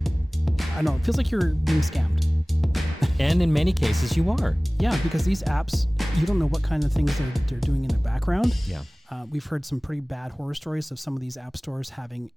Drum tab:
CC |----------------|----------------|----------------|--------------x-|
HH |x-x-x-x-x-x-xxx-|x-x-x-x-x-x-xxx-|x-x-x-x-x-x-xxx-|x-x-x-x-x-x-----|
CP |----x-------x---|----x-------x---|----x-------x---|----x-----------|
SD |----o-------o---|----o-------o---|----o-------o---|----o-----------|
BD |o--o--o-o-o-----|---o--o-o-o---o-|o--o--o-o-o-----|---o--o-o-o---o-|

CC |----------------|
HH |----------------|
CP |----------------|
SD |----------------|
BD |----------------|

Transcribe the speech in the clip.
I don't know, it feels like you're being scammed. And in many cases you are. Yeah, because these apps, you don't know what kind of things they're they're doing in the background. Yeah. Uh, we've heard some pretty bad horror stories of some of these app stores having